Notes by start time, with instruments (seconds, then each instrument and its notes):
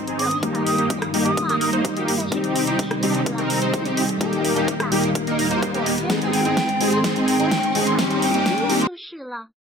Already playing: string section G#2 D#3 C4, felt piano D#3 G#3 C4 G#4, riser
0.07 supersaw synth C4 D#4 G#4, closed hi-hat
0.19 flute D#6, open hi-hat
0.31 closed hi-hat
0.42 string section G2 A#3, felt piano D#3 G3 A#3 G4, supersaw synth A#3 D#4 G4, kick, closed hi-hat
0.55 closed hi-hat
0.66 flute D#6, open hi-hat
0.78 supersaw synth A#3 D#4 G4, closed hi-hat
0.90 kick, closed hi-hat
1.02 cross-stick, closed hi-hat
1.13 felt piano D#3 G3 A#3 G4, supersaw synth A#3 D#4 G4, open hi-hat
1.25 flute D#6, closed hi-hat
1.37 kick, closed hi-hat
1.49 supersaw synth A#3 D#4 A#4, flute D#6, closed hi-hat
1.61 flute D#6, open hi-hat
1.73 supersaw synth A#3 D#4 C5, closed hi-hat
1.85 kick, closed hi-hat
1.96 supersaw synth A#3 D#4 G4, closed hi-hat
2.08 open hi-hat
2.20 closed hi-hat
2.31 string section C3 G3 D#4, felt piano D#3 G3 C4 G4, supersaw synth C4 D#4 G4, kick, closed hi-hat
2.44 closed hi-hat
2.56 open hi-hat
2.67 supersaw synth C4 D#4 G4, closed hi-hat
2.79 kick, closed hi-hat
2.91 cross-stick, closed hi-hat
3.02 felt piano D#3 G3 C4 G4, supersaw synth C4 D#4 G4, open hi-hat
3.15 closed hi-hat
3.26 kick, closed hi-hat
3.38 supersaw synth C4 D#4 A#4, closed hi-hat
3.50 open hi-hat
3.62 supersaw synth C4 D#4 C5, closed hi-hat
3.74 kick, closed hi-hat
3.85 supersaw synth C4 D#4 G4, closed hi-hat
3.97 open hi-hat
4.09 closed hi-hat
4.20 string section D#2 A#2, felt piano D#3 G3 A#3 G4, supersaw synth A#3 D#4 G4, kick, closed hi-hat
4.33 closed hi-hat
4.45 open hi-hat
4.56 supersaw synth A#3 D#4 G4, closed hi-hat
4.68 kick, closed hi-hat
4.80 cross-stick, closed hi-hat
4.90 felt piano D#3 G3 A#3 G4, supersaw synth A#3 D#4 G4, open hi-hat
5.04 closed hi-hat
5.15 kick, closed hi-hat
5.27 supersaw synth A#3 D#4 A#4, closed hi-hat
5.39 open hi-hat
5.51 supersaw synth A#3 D#4 C5, closed hi-hat
5.62 kick, closed hi-hat
5.74 supersaw synth A#3 D#4 G4, closed hi-hat
5.86 open hi-hat
5.98 closed hi-hat
6.09 string section G#2 D#3 C4, felt piano D#3 G#3 C4 G#4, supersaw synth C4 D#4 G#4, kick, snare, closed hi-hat
6.22 closed hi-hat
6.33 flute G5, open hi-hat
6.45 supersaw synth C4 D#4 G#4, closed hi-hat
6.57 kick, snare, closed hi-hat
6.69 closed hi-hat
6.79 felt piano D#3 G#3 C4 G#4, supersaw synth C4 D#4 G#4, open hi-hat
6.92 flute C6, closed hi-hat
7.03 felt piano D#3 G#3 C4 G#4, supersaw synth C4 D#4 G#4, kick, snare, closed hi-hat
7.16 closed hi-hat
7.28 flute G5, open hi-hat
7.40 supersaw synth C4 D#4 G#4, closed hi-hat
7.51 kick, snare, closed hi-hat
7.63 closed hi-hat
7.74 felt piano D#3 G#3 C4 G#4, supersaw synth C4 D#4 G#4, open hi-hat
7.87 flute C6, closed hi-hat
7.97 string section G2 A#3, felt piano D#3 G3 C4 G4, supersaw synth C4 D#4 G4, kick, snare, closed hi-hat
8.11 closed hi-hat
8.22 flute G5, open hi-hat
8.34 supersaw synth C4 D#4 G4, closed hi-hat
8.46 kick, snare, closed hi-hat
8.58 closed hi-hat
8.68 felt piano D#3 G3 C4 G4, supersaw synth C4 D#4 G4, open hi-hat
8.81 flute C6, closed hi-hat